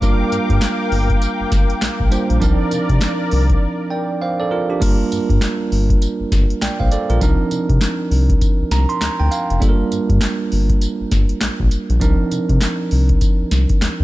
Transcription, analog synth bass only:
0.02 0.16 G1 loud
0.32 0.39 G2 soft
0.50 0.59 G2 loud
0.92 1.15 G1 medium
1.40 1.45 G1 soft
1.52 1.66 G1 loud
1.82 1.89 A#1 soft
2.00 2.09 A#1 medium
2.30 2.39 A#1 loud
2.42 2.56 C2 loud
2.72 2.79 C3 soft
2.90 2.99 C3 loud
3.33 3.56 C2 loud
4.82 4.96 G1 loud
5.13 5.20 G2 medium
5.30 5.39 G2 loud
5.72 5.95 G1 medium
6.20 6.25 G1 soft
6.32 6.46 G1 loud
6.62 6.69 A#1 medium
6.80 6.89 A#1 medium
7.10 7.19 A#1 loud
7.22 7.36 C2 loud
7.52 7.59 C3 medium
7.70 7.79 C3 medium
8.11 8.35 C2 loud
8.60 8.65 C2 soft
8.71 8.86 C2 loud
9.02 9.09 D2 medium
9.20 9.29 D2 loud
9.51 9.59 F1 medium
9.62 9.76 G1 loud
9.93 10.00 G2 soft
10.10 10.19 G2 loud
10.53 10.76 G1 medium
11.01 11.05 G1 soft
11.12 11.26 G1 loud
11.42 11.49 A#1 medium
11.60 11.69 A#1 loud
11.90 11.99 A#1 loud
12.02 12.16 C2 loud
12.32 12.39 C3 medium
12.50 12.59 C3 medium
12.92 13.16 C2 loud
13.40 13.45 C2 soft
13.52 13.66 C2 loud
13.82 13.89 D2 medium
14.00 14.04 D2 medium

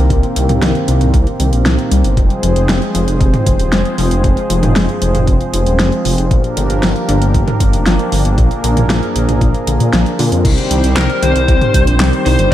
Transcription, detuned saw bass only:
0.10 0.22 C2 loud
0.36 0.48 C2 medium
0.49 0.61 C2 medium
0.62 0.74 C2 loud
0.88 1.00 C2 loud
1.01 1.13 C2 medium
1.14 1.25 C2 loud
1.40 1.51 C2 loud
1.53 1.64 A#1 medium
1.65 1.77 C2 loud
1.91 2.03 C2 loud
2.04 2.16 G1 medium
2.17 2.29 F1 loud
2.43 2.55 F1 medium
2.56 2.68 F1 medium
2.69 2.81 F1 loud
2.95 3.06 F1 loud
3.08 3.19 F1 medium
3.21 3.32 F1 loud
3.46 3.58 F1 medium
3.59 3.71 D#1 medium
3.72 3.84 F1 loud
3.98 4.10 F1 medium
4.11 4.23 F1 medium
4.24 4.36 F1 loud
4.50 4.62 F1 medium
4.63 4.75 F1 medium
4.76 4.87 F1 loud
5.02 5.13 F1 medium
5.15 5.26 F1 medium
5.28 5.39 F1 loud
5.53 5.65 F1 medium
5.66 5.78 D#1 medium
5.79 5.91 F1 loud
6.05 6.17 F1 medium
6.18 6.30 F1 medium
6.31 6.43 G1 loud
6.57 6.69 G1 medium
6.70 6.82 G1 medium
6.83 6.94 G1 loud
7.09 7.20 G1 loud
7.22 7.33 G1 medium
7.34 7.46 G1 loud
7.60 7.72 G1 medium
7.74 7.85 F1 medium
7.86 7.98 G1 loud
8.12 8.24 G1 medium
8.25 8.37 G1 medium
8.38 8.50 A#1 loud
8.64 8.75 A#1 medium
8.77 8.88 A#1 medium
8.90 9.01 A#1 loud
9.16 9.27 A#1 medium
9.29 9.40 A#1 medium
9.41 9.53 A#1 loud
9.67 9.79 A#1 loud
9.80 9.92 A#2 medium
9.93 10.05 A#1 loud
10.19 10.31 A#2 medium
10.32 10.44 F2 medium
10.45 10.57 C2 loud
10.71 10.82 C2 medium
10.84 10.95 C2 medium
10.97 11.08 C2 loud
11.23 11.34 C2 loud
11.36 11.47 C2 medium
11.48 11.60 C2 loud
11.74 11.86 C2 medium
11.87 11.99 A#1 medium
12.00 12.12 C2 loud
12.26 12.38 C2 loud
12.39 12.50 G1 medium

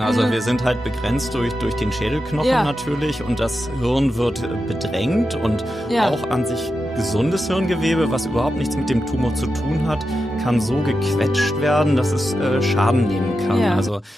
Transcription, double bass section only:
0.00 0.47 A1 soft
0.46 2.31 B1 soft
2.33 3.90 B1 soft
4.14 4.93 E1 medium
5.03 5.78 E1 medium
5.87 6.58 E1 soft
6.67 7.39 E1 medium
7.48 8.19 D2 medium
8.28 9.01 D2 soft
9.10 9.81 D2 medium
9.89 10.58 D2 medium
10.67 11.35 G1 medium
11.43 12.14 G1 medium
12.23 12.95 G1 medium
13.05 13.75 G1 medium
13.83 13.88 C2 medium

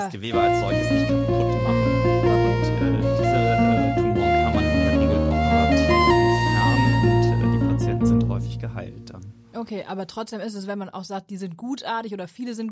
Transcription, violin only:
0.33 0.69 F5 medium
0.72 1.11 D#5 medium
1.09 1.51 C#5 medium
1.49 2.27 C5 medium
2.26 2.83 A#4 medium
3.03 3.25 C#5 medium
3.23 3.98 F5 medium
4.18 4.53 F5 medium
4.57 4.96 D#5 medium
4.95 5.32 C#5 medium
5.34 5.73 F5 medium
5.71 5.92 D#5 medium
5.90 6.12 C6 medium
6.10 7.63 A#5 medium

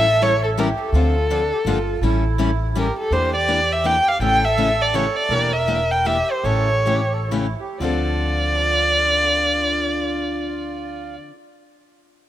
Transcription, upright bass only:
0.00 0.71 A1 medium
0.92 1.51 D2 medium
1.65 1.94 G1 medium
2.01 2.89 A1 medium
3.11 3.98 E2 medium
4.19 5.07 A1 medium
5.29 6.20 E1 medium
6.44 7.53 A1 medium
7.80 11.16 D2 medium

